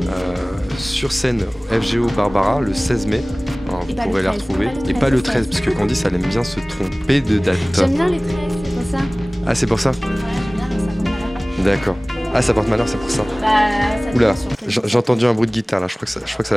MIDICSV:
0, 0, Header, 1, 5, 480
1, 0, Start_track
1, 0, Tempo, 689655
1, 14, Time_signature, 4, 2, 24, 8
1, 10128, End_track
2, 0, Start_track
2, 0, Title_t, "Clean electric guitar"
2, 0, Program_c, 0, 27
2, 3868, Note_on_c, 0, 63, 96
2, 4338, Note_off_c, 0, 63, 0
2, 4341, Note_on_c, 0, 62, 89
2, 4574, Note_off_c, 0, 62, 0
2, 4577, Note_on_c, 0, 63, 85
2, 5268, Note_off_c, 0, 63, 0
2, 6979, Note_on_c, 0, 67, 102
2, 7669, Note_off_c, 0, 67, 0
2, 7699, Note_on_c, 0, 65, 99
2, 8187, Note_on_c, 0, 63, 85
2, 8191, Note_off_c, 0, 65, 0
2, 8250, Note_off_c, 0, 63, 0
2, 8420, Note_on_c, 0, 65, 95
2, 8895, Note_off_c, 0, 65, 0
2, 8903, Note_on_c, 0, 65, 78
2, 9351, Note_off_c, 0, 65, 0
2, 9631, Note_on_c, 0, 63, 97
2, 10128, Note_off_c, 0, 63, 0
2, 10128, End_track
3, 0, Start_track
3, 0, Title_t, "Tine electric piano"
3, 0, Program_c, 1, 4
3, 0, Control_c, 1, 64, 127
3, 0, Note_on_c, 1, 60, 70
3, 9, Note_on_c, 1, 62, 63
3, 24, Control_c, 1, 64, 0
3, 30, Note_on_c, 1, 70, 80
3, 132, Control_c, 1, 64, 127
3, 1173, Note_off_c, 1, 60, 0
3, 1185, Note_off_c, 1, 62, 0
3, 1195, Note_off_c, 1, 70, 0
3, 1199, Note_on_c, 1, 60, 72
3, 1211, Note_on_c, 1, 62, 66
3, 1219, Note_on_c, 1, 70, 77
3, 1660, Note_off_c, 1, 60, 0
3, 1666, Note_off_c, 1, 62, 0
3, 1670, Note_off_c, 1, 70, 0
3, 1680, Note_on_c, 1, 60, 84
3, 1693, Note_on_c, 1, 62, 79
3, 1705, Note_on_c, 1, 74, 95
3, 1900, Note_off_c, 1, 60, 0
3, 1907, Note_off_c, 1, 62, 0
3, 1909, Note_on_c, 1, 60, 68
3, 1913, Note_off_c, 1, 74, 0
3, 1930, Note_on_c, 1, 62, 62
3, 1953, Note_on_c, 1, 70, 71
3, 3095, Note_off_c, 1, 60, 0
3, 3105, Note_off_c, 1, 62, 0
3, 3117, Note_off_c, 1, 70, 0
3, 3122, Note_on_c, 1, 60, 69
3, 3132, Note_on_c, 1, 62, 69
3, 3141, Note_on_c, 1, 74, 79
3, 3225, Note_off_c, 1, 60, 0
3, 3230, Note_off_c, 1, 62, 0
3, 3235, Note_off_c, 1, 74, 0
3, 3244, Note_on_c, 1, 60, 76
3, 3266, Note_on_c, 1, 62, 75
3, 3288, Note_on_c, 1, 70, 89
3, 3818, Note_off_c, 1, 60, 0
3, 3829, Note_off_c, 1, 62, 0
3, 3839, Note_on_c, 1, 53, 72
3, 3840, Note_off_c, 1, 70, 0
3, 3850, Note_on_c, 1, 51, 62
3, 3862, Control_c, 1, 64, 0
3, 3865, Note_on_c, 1, 67, 66
3, 3880, Note_on_c, 1, 68, 78
3, 3974, Control_c, 1, 64, 127
3, 5020, Note_off_c, 1, 53, 0
3, 5025, Note_off_c, 1, 51, 0
3, 5033, Note_off_c, 1, 67, 0
3, 5040, Note_off_c, 1, 68, 0
3, 5040, Note_on_c, 1, 53, 71
3, 5047, Note_on_c, 1, 63, 69
3, 5054, Note_on_c, 1, 67, 66
3, 5061, Note_on_c, 1, 68, 77
3, 5500, Note_off_c, 1, 53, 0
3, 5504, Note_off_c, 1, 63, 0
3, 5507, Note_off_c, 1, 67, 0
3, 5511, Note_off_c, 1, 68, 0
3, 5524, Note_on_c, 1, 53, 84
3, 5528, Note_on_c, 1, 63, 80
3, 5536, Note_on_c, 1, 67, 84
3, 5544, Note_on_c, 1, 68, 97
3, 5742, Note_off_c, 1, 53, 0
3, 5744, Note_off_c, 1, 63, 0
3, 5748, Note_off_c, 1, 67, 0
3, 5752, Note_off_c, 1, 68, 0
3, 5763, Note_on_c, 1, 53, 67
3, 5774, Note_on_c, 1, 63, 65
3, 5791, Note_on_c, 1, 67, 63
3, 5803, Note_on_c, 1, 68, 80
3, 6942, Note_off_c, 1, 53, 0
3, 6947, Note_off_c, 1, 63, 0
3, 6956, Note_off_c, 1, 67, 0
3, 6961, Note_off_c, 1, 68, 0
3, 6971, Note_on_c, 1, 53, 76
3, 6976, Note_on_c, 1, 63, 69
3, 6986, Note_on_c, 1, 67, 67
3, 6991, Note_on_c, 1, 56, 87
3, 7425, Note_off_c, 1, 53, 0
3, 7428, Note_off_c, 1, 63, 0
3, 7433, Note_off_c, 1, 67, 0
3, 7436, Note_off_c, 1, 56, 0
3, 7444, Note_on_c, 1, 53, 85
3, 7450, Note_on_c, 1, 63, 82
3, 7458, Note_on_c, 1, 67, 77
3, 7467, Note_on_c, 1, 56, 99
3, 7662, Note_off_c, 1, 53, 0
3, 7665, Note_off_c, 1, 63, 0
3, 7669, Note_off_c, 1, 67, 0
3, 7669, Note_on_c, 1, 60, 73
3, 7673, Note_off_c, 1, 56, 0
3, 7691, Note_on_c, 1, 74, 66
3, 7703, Control_c, 1, 64, 0
3, 7712, Note_on_c, 1, 70, 84
3, 7805, Control_c, 1, 64, 127
3, 8855, Note_off_c, 1, 60, 0
3, 8866, Note_off_c, 1, 74, 0
3, 8876, Note_off_c, 1, 70, 0
3, 8891, Note_on_c, 1, 60, 74
3, 8899, Note_on_c, 1, 62, 68
3, 8909, Note_on_c, 1, 70, 81
3, 9346, Note_off_c, 1, 60, 0
3, 9350, Note_off_c, 1, 62, 0
3, 9355, Note_off_c, 1, 70, 0
3, 9363, Note_on_c, 1, 60, 90
3, 9375, Note_on_c, 1, 62, 78
3, 9388, Note_on_c, 1, 74, 99
3, 9582, Note_off_c, 1, 60, 0
3, 9588, Note_off_c, 1, 62, 0
3, 9592, Note_on_c, 1, 60, 73
3, 9594, Note_off_c, 1, 74, 0
3, 9615, Note_on_c, 1, 74, 64
3, 9634, Note_on_c, 1, 70, 83
3, 10128, Note_off_c, 1, 60, 0
3, 10128, Note_off_c, 1, 70, 0
3, 10128, Note_off_c, 1, 74, 0
3, 10128, End_track
4, 0, Start_track
4, 0, Title_t, "Sub bass"
4, 0, Program_c, 2, 38
4, 10, Note_on_c, 2, 29, 94
4, 355, Note_off_c, 2, 29, 0
4, 376, Note_on_c, 2, 32, 94
4, 1190, Note_off_c, 2, 32, 0
4, 1210, Note_on_c, 2, 29, 91
4, 1671, Note_off_c, 2, 29, 0
4, 1688, Note_on_c, 2, 29, 96
4, 2150, Note_off_c, 2, 29, 0
4, 2299, Note_on_c, 2, 32, 91
4, 3127, Note_off_c, 2, 32, 0
4, 3131, Note_on_c, 2, 29, 79
4, 3831, Note_off_c, 2, 29, 0
4, 3857, Note_on_c, 2, 29, 93
4, 5034, Note_off_c, 2, 29, 0
4, 5055, Note_on_c, 2, 41, 85
4, 5513, Note_off_c, 2, 41, 0
4, 5540, Note_on_c, 2, 27, 82
4, 6120, Note_off_c, 2, 27, 0
4, 6144, Note_on_c, 2, 32, 94
4, 7673, Note_off_c, 2, 32, 0
4, 7697, Note_on_c, 2, 29, 98
4, 8039, Note_off_c, 2, 29, 0
4, 8059, Note_on_c, 2, 32, 87
4, 8871, Note_off_c, 2, 32, 0
4, 8894, Note_on_c, 2, 29, 98
4, 9352, Note_off_c, 2, 29, 0
4, 9378, Note_on_c, 2, 29, 94
4, 9834, Note_off_c, 2, 29, 0
4, 9981, Note_on_c, 2, 32, 94
4, 10128, Note_off_c, 2, 32, 0
4, 10128, End_track
5, 0, Start_track
5, 0, Title_t, "Drums"
5, 9, Note_on_c, 9, 36, 93
5, 11, Note_on_c, 9, 42, 75
5, 79, Note_off_c, 9, 36, 0
5, 80, Note_off_c, 9, 42, 0
5, 248, Note_on_c, 9, 42, 62
5, 249, Note_on_c, 9, 36, 88
5, 318, Note_off_c, 9, 36, 0
5, 318, Note_off_c, 9, 42, 0
5, 376, Note_on_c, 9, 36, 87
5, 446, Note_off_c, 9, 36, 0
5, 486, Note_on_c, 9, 42, 78
5, 496, Note_on_c, 9, 38, 101
5, 556, Note_off_c, 9, 42, 0
5, 566, Note_off_c, 9, 38, 0
5, 728, Note_on_c, 9, 42, 62
5, 797, Note_off_c, 9, 42, 0
5, 968, Note_on_c, 9, 42, 75
5, 969, Note_on_c, 9, 36, 93
5, 1037, Note_off_c, 9, 42, 0
5, 1038, Note_off_c, 9, 36, 0
5, 1209, Note_on_c, 9, 42, 59
5, 1279, Note_off_c, 9, 42, 0
5, 1448, Note_on_c, 9, 42, 83
5, 1458, Note_on_c, 9, 38, 109
5, 1517, Note_off_c, 9, 42, 0
5, 1528, Note_off_c, 9, 38, 0
5, 1691, Note_on_c, 9, 42, 62
5, 1760, Note_off_c, 9, 42, 0
5, 1931, Note_on_c, 9, 36, 98
5, 1931, Note_on_c, 9, 42, 83
5, 2000, Note_off_c, 9, 36, 0
5, 2001, Note_off_c, 9, 42, 0
5, 2168, Note_on_c, 9, 46, 78
5, 2170, Note_on_c, 9, 36, 90
5, 2238, Note_off_c, 9, 46, 0
5, 2240, Note_off_c, 9, 36, 0
5, 2298, Note_on_c, 9, 36, 90
5, 2368, Note_off_c, 9, 36, 0
5, 2412, Note_on_c, 9, 42, 81
5, 2422, Note_on_c, 9, 38, 108
5, 2481, Note_off_c, 9, 42, 0
5, 2492, Note_off_c, 9, 38, 0
5, 2552, Note_on_c, 9, 38, 49
5, 2622, Note_off_c, 9, 38, 0
5, 2654, Note_on_c, 9, 42, 59
5, 2723, Note_off_c, 9, 42, 0
5, 2891, Note_on_c, 9, 42, 74
5, 2960, Note_off_c, 9, 42, 0
5, 3132, Note_on_c, 9, 36, 90
5, 3132, Note_on_c, 9, 42, 70
5, 3201, Note_off_c, 9, 36, 0
5, 3202, Note_off_c, 9, 42, 0
5, 3373, Note_on_c, 9, 36, 80
5, 3374, Note_on_c, 9, 42, 57
5, 3443, Note_off_c, 9, 36, 0
5, 3444, Note_off_c, 9, 42, 0
5, 3501, Note_on_c, 9, 36, 82
5, 3571, Note_off_c, 9, 36, 0
5, 3742, Note_on_c, 9, 36, 78
5, 3744, Note_on_c, 9, 42, 53
5, 3812, Note_off_c, 9, 36, 0
5, 3814, Note_off_c, 9, 42, 0
5, 3855, Note_on_c, 9, 36, 99
5, 3857, Note_on_c, 9, 42, 78
5, 3924, Note_off_c, 9, 36, 0
5, 3926, Note_off_c, 9, 42, 0
5, 4095, Note_on_c, 9, 36, 94
5, 4099, Note_on_c, 9, 42, 68
5, 4164, Note_off_c, 9, 36, 0
5, 4168, Note_off_c, 9, 42, 0
5, 4222, Note_on_c, 9, 36, 90
5, 4292, Note_off_c, 9, 36, 0
5, 4336, Note_on_c, 9, 42, 85
5, 4346, Note_on_c, 9, 38, 101
5, 4405, Note_off_c, 9, 42, 0
5, 4416, Note_off_c, 9, 38, 0
5, 4582, Note_on_c, 9, 42, 63
5, 4651, Note_off_c, 9, 42, 0
5, 4815, Note_on_c, 9, 36, 98
5, 4816, Note_on_c, 9, 42, 81
5, 4884, Note_off_c, 9, 36, 0
5, 4886, Note_off_c, 9, 42, 0
5, 5058, Note_on_c, 9, 42, 60
5, 5128, Note_off_c, 9, 42, 0
5, 5294, Note_on_c, 9, 42, 79
5, 5305, Note_on_c, 9, 38, 103
5, 5364, Note_off_c, 9, 42, 0
5, 5375, Note_off_c, 9, 38, 0
5, 5538, Note_on_c, 9, 42, 64
5, 5607, Note_off_c, 9, 42, 0
5, 5776, Note_on_c, 9, 36, 97
5, 5777, Note_on_c, 9, 42, 79
5, 5846, Note_off_c, 9, 36, 0
5, 5846, Note_off_c, 9, 42, 0
5, 6016, Note_on_c, 9, 36, 94
5, 6018, Note_on_c, 9, 46, 79
5, 6086, Note_off_c, 9, 36, 0
5, 6087, Note_off_c, 9, 46, 0
5, 6143, Note_on_c, 9, 36, 91
5, 6212, Note_off_c, 9, 36, 0
5, 6251, Note_on_c, 9, 42, 76
5, 6261, Note_on_c, 9, 38, 105
5, 6321, Note_off_c, 9, 42, 0
5, 6331, Note_off_c, 9, 38, 0
5, 6393, Note_on_c, 9, 38, 46
5, 6463, Note_off_c, 9, 38, 0
5, 6493, Note_on_c, 9, 42, 62
5, 6563, Note_off_c, 9, 42, 0
5, 6732, Note_on_c, 9, 42, 78
5, 6802, Note_off_c, 9, 42, 0
5, 6971, Note_on_c, 9, 42, 67
5, 7041, Note_off_c, 9, 42, 0
5, 7110, Note_on_c, 9, 38, 48
5, 7180, Note_off_c, 9, 38, 0
5, 7210, Note_on_c, 9, 42, 85
5, 7221, Note_on_c, 9, 38, 109
5, 7280, Note_off_c, 9, 42, 0
5, 7290, Note_off_c, 9, 38, 0
5, 7454, Note_on_c, 9, 42, 65
5, 7524, Note_off_c, 9, 42, 0
5, 7584, Note_on_c, 9, 42, 39
5, 7653, Note_off_c, 9, 42, 0
5, 7694, Note_on_c, 9, 36, 100
5, 7694, Note_on_c, 9, 42, 81
5, 7763, Note_off_c, 9, 36, 0
5, 7763, Note_off_c, 9, 42, 0
5, 7933, Note_on_c, 9, 42, 67
5, 7934, Note_on_c, 9, 36, 88
5, 8002, Note_off_c, 9, 42, 0
5, 8003, Note_off_c, 9, 36, 0
5, 8061, Note_on_c, 9, 36, 91
5, 8131, Note_off_c, 9, 36, 0
5, 8173, Note_on_c, 9, 42, 81
5, 8183, Note_on_c, 9, 38, 102
5, 8242, Note_off_c, 9, 42, 0
5, 8253, Note_off_c, 9, 38, 0
5, 8414, Note_on_c, 9, 42, 61
5, 8484, Note_off_c, 9, 42, 0
5, 8650, Note_on_c, 9, 42, 76
5, 8653, Note_on_c, 9, 36, 92
5, 8719, Note_off_c, 9, 42, 0
5, 8723, Note_off_c, 9, 36, 0
5, 8894, Note_on_c, 9, 42, 65
5, 8963, Note_off_c, 9, 42, 0
5, 9135, Note_on_c, 9, 42, 82
5, 9145, Note_on_c, 9, 38, 114
5, 9204, Note_off_c, 9, 42, 0
5, 9215, Note_off_c, 9, 38, 0
5, 9374, Note_on_c, 9, 42, 62
5, 9444, Note_off_c, 9, 42, 0
5, 9613, Note_on_c, 9, 36, 102
5, 9615, Note_on_c, 9, 42, 77
5, 9683, Note_off_c, 9, 36, 0
5, 9684, Note_off_c, 9, 42, 0
5, 9852, Note_on_c, 9, 46, 74
5, 9853, Note_on_c, 9, 36, 85
5, 9921, Note_off_c, 9, 46, 0
5, 9923, Note_off_c, 9, 36, 0
5, 9981, Note_on_c, 9, 36, 88
5, 10050, Note_off_c, 9, 36, 0
5, 10090, Note_on_c, 9, 42, 80
5, 10101, Note_on_c, 9, 38, 112
5, 10128, Note_off_c, 9, 38, 0
5, 10128, Note_off_c, 9, 42, 0
5, 10128, End_track
0, 0, End_of_file